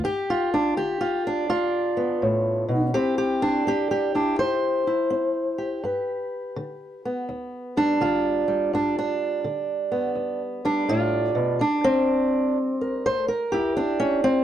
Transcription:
0.04 G2 G4
0.30 F4
0.54 D4
0.77 D3 G4
1.01 F4
1.27 D4
1.49 D2 F4
1.97 B3
2.22 A2
2.68 B2
2.94 C3 C4 E4 G4
3.18 G4
3.42 D4
3.67 C4 G4
3.91 G4
4.15 D4 E4
4.39 G2 C5
4.87 E4
5.10 C4
5.58 G4
5.84 G2 B4
6.56 D3
7.05 B3
7.29 D2
7.77 G3 D4
8.01 D3 F4
8.48 G3
8.73 G2 D4
8.98 D4
9.44 D3
9.92 B3
10.15 D2
10.65 G3 D4
10.89 A2 F4
11.35 B2
11.59 C3 D4
11.84 C4
12.81 A#4
13.06 G2 C5
13.28 A#4
13.52 E4 G4
13.77 C4 D4
14.00 C#4
14.24 C4

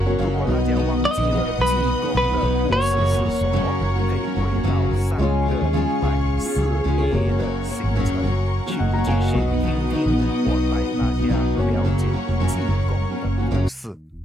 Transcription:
Already playing: F#1 A#3 F#4 A#4 C#5 F#5 C#6
0.06 F#3 A#3 C#4 F#4 A#4 C#5
0.18 F#1 F#2 C#3 F#3 A#3 C#4 F#4 C#5 F5
0.34 D#5 F#5
0.45 B1 F#3 B3 D#4 F#4 B4 D#5 F#5 D#6
0.49 F#4
0.62 B3 D#4 F#4
0.75 B2 F#3 B3 D#4 F#4
0.91 B3 D#4 F#4
1.04 F#3 B3 D#4 F#4 D#5
1.18 A#1
1.31 B2 F#3 B3 D#4 F#4
1.58 B1 F#3 B3 D#4 F#4 B4
1.74 B3 D#4 F#4
2.02 B3 D#4 F#4
2.13 B1 F#3 B3 D#4 F#4
2.17 B4
2.28 B3 D#4 F#4
2.41 B1 B2 F#3 B3 D#4 F#4
2.68 F#1 F#3 A#3 C#4 F#4 A#4 C#5 C#6
2.73 C#5
2.97 F#2 C#3 F#3 A#3 C#4 F#4
3.12 F#3 A#3 C#4 F#4
3.24 F#3 A#3 C#4 F#4
3.41 F1
3.52 F#2 C#3 F#3 A#3 C#4 F#4
3.79 F#1 F#3 A#3 C#4 F#4
3.96 F#3 A#3 C#4 F#4
4.23 F#3 A#3 C#4 F#4
4.35 F#1 F#3 A#3 C#4 F#4
4.50 F#3 A#3 C#4 F#4
4.63 F#1 F#2 C#3 F#3 A#3 C#4 F#4
4.91 F#1 F#3 A#3 C#4 F#4
5.17 C#2 C#3 G#3 C#4 F4 G#4 C#5 F5 C#6
5.46 G#3 C#4 F4 G#4
5.61 D#2 C#4 F4 G#4
5.73 C#3 G#3 C#4 F4 G#4
6.01 C#2 G#3 C#4 F4 G#4
6.44 C#4 F4 G#4
6.56 C#2
6.72 C#4 F4 G#4
6.84 C#2 C#3 G#3 C#4 F4 G#4
6.99 C#4 F4 G#4
7.11 F#1 F#3 A#3 C#4 F#4 A#4 F#5 C#6
7.15 C#5
7.28 F#3 A#3 C#4 F#4
7.39 F#2 C#3 F#3 A#3 C#4 F#4
7.68 F#3 A#3 C#4 F#4
7.83 G#1 F#3 A#3 C#4 F#4
7.95 F#2 C#3 F#3 A#3 C#4 F#4
8.23 F#1 F#3 A#3 C#4 F#4
8.66 F#3 A#3 C#4 F#4
8.79 F#1 D#5 F#5
8.93 F#3 A#3 C#4 F#4 F#5 A#5
9.07 F#1 F#2 C#3 F#3 A#3 C#4 F#4 F5 G#5
9.22 D#5 F#5
9.33 B1 F#3 B3 D#4 F#4 B4 D#5 D#6
9.38 D#5
9.50 B3 D#4 F#4
9.63 B2 F#3 B3 D#4 F#4
9.91 F#3 B3 D#4 F#4
10.06 A#1 B3 D#4 F#4
10.18 B2 F#3 B3 D#4 F#4
10.45 B1 F#3 B3 D#4 F#4
10.89 B3 D#4 F#4
11.01 B1
11.17 B3 D#4 F#4
11.29 B1 B2 F#3 B3 D#4 F#4
11.55 F#1 F#3 A#3 F#4 A#4 C#5 C#6
11.59 C#4 F#4 C#5
11.72 F#3 A#3 C#4 F#4
11.84 F#2 C#3 F#3 A#3 C#4 F#4
12.12 F#3 A#3 C#4 F#4
12.27 F1 F#3 A#3 C#4 F#4
12.40 F#2 C#3 F#3 A#3 C#4 F#4
12.68 F#1 F#3 A#3 C#4 F#4
13.10 F#3 A#3 C#4 F#4
13.24 F#1
13.38 F#3 A#3 C#4 F#4
13.51 F#1 F#2 C#3 F#3 A#3 C#4 F#4 C#5

